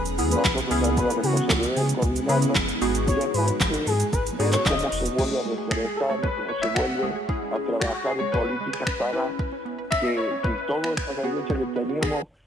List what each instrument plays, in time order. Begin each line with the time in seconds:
Already playing: sub bass E1, ambient pad B3 C#4
0.05 closed hi-hat, shaker
0.18 sub bass E2, synth keys B3 C#4 E4 G#4, open hi-hat, shaker
0.31 analog synth lead B4, closed hi-hat, shaker
0.44 sub bass B1, kick, snare, clap, shaker
0.58 closed hi-hat, shaker
0.71 sub bass C#2, ambient pad C#3 G#3 E4, synth keys B3 C#4 E4 G#4, open hi-hat, shaker
0.84 closed hi-hat, shaker
0.97 analog synth lead B4, kick, shaker
1.10 closed hi-hat, shaker
1.24 sub bass C#3, analog synth lead F#4, open hi-hat, shaker
1.36 closed hi-hat, shaker
1.50 sub bass C#2, kick, snare, clap, shaker
1.63 closed hi-hat, shaker
1.76 sub bass C#3, analog synth lead G#4, open hi-hat, shaker
1.89 closed hi-hat, shaker
2.02 sub bass C#2, kick, shaker
2.15 closed hi-hat, shaker
2.28 sub bass C#3, synth keys B3 C#4 E4 G#4, analog synth lead B4, open hi-hat, shaker
2.42 closed hi-hat, shaker
2.55 sub bass F#1, kick, snare, clap, shaker
2.68 closed hi-hat, shaker
2.81 sub bass G#1, synth keys B3 D#4 F#4 G#4, ambient pad D#4 F#4 B4, open hi-hat, shaker
2.95 closed hi-hat, shaker
3.08 analog synth lead C#5, kick, shaker
3.21 closed hi-hat, shaker
3.34 sub bass G#2, analog synth lead B4, open hi-hat, shaker
3.47 closed hi-hat, shaker
3.60 sub bass G#1, kick, snare, clap, shaker
3.73 closed hi-hat, shaker
3.87 sub bass G#2, analog synth lead G#4, open hi-hat, shaker
4.00 closed hi-hat, shaker
4.13 sub bass G#1, analog synth lead B4, kick, shaker
4.26 closed hi-hat, shaker
4.39 sub bass G#2, synth keys B3 D#4 F#4 G#4, open hi-hat, shaker
4.52 analog synth lead C#5, clap, closed hi-hat, shaker
4.66 sub bass D#1, analog synth lead D#5, kick, snare, clap, shaker
4.79 closed hi-hat, shaker
4.92 sub bass E1, open hi-hat, shaker
5.06 closed hi-hat, shaker
5.18 synth keys A3 F#4 G#4, synth pluck G#4, kick, crash
5.32 synth pluck A3
5.45 synth pluck G#3
5.58 synth pluck G#4
5.70 synth pluck A3, grand piano G#4, finger snap, kick
5.84 synth pluck G#3
5.96 synth pluck G#4, grand piano A4
6.09 synth pluck A3, grand piano C#5
6.23 synth pluck G#3, grand piano B4, kick
6.37 synth pluck G#4
6.48 grand piano C#5
6.62 synth pluck G#3, grand piano E5, finger snap
6.75 synth pluck G#4, grand piano F#5, finger snap, kick
6.90 synth pluck A3
7.02 synth pluck G#3, synth keys A3 F#4 G#4
7.16 synth pluck G#4
7.29 synth keys C#4 E4 G#4, synth pluck C#4, kick
7.42 synth pluck G#3
7.55 synth pluck G#4
7.68 synth pluck C#4
7.80 synth pluck G#3, grand piano F#4, finger snap, kick
7.95 synth pluck G#4
8.06 grand piano G#4
8.19 synth pluck G#3, grand piano C#5
8.32 synth pluck G#4, grand piano B4, kick
8.47 synth pluck C#4
8.61 synth pluck G#3
8.73 synth pluck G#4, finger snap
8.85 synth pluck C#4, grand piano B4, finger snap, kick
9.00 synth pluck G#3
9.13 synth keys C#4 E4 B4, synth pluck B4
9.39 synth pluck B4, kick
9.52 synth pluck C#4
9.65 synth pluck B3
9.79 synth pluck B4
9.91 synth pluck C#4, grand piano E5, finger snap, kick
10.03 synth pluck B3, grand piano D#5
10.17 synth pluck B4, grand piano C#5
10.31 synth pluck C#4
10.43 synth pluck B3, grand piano B4, kick
10.58 synth pluck B4
10.84 synth pluck B3, finger snap
10.97 synth pluck B4, finger snap, kick
11.10 synth pluck C#4
11.23 synth pluck B3, synth keys B3 F#4 G#4
11.37 synth pluck B4
11.50 synth pluck F#4, kick
11.63 synth pluck B3
11.76 synth pluck B4
11.89 synth pluck F#4
12.01 synth pluck B3, grand piano G#4, finger snap, kick
12.15 synth pluck B4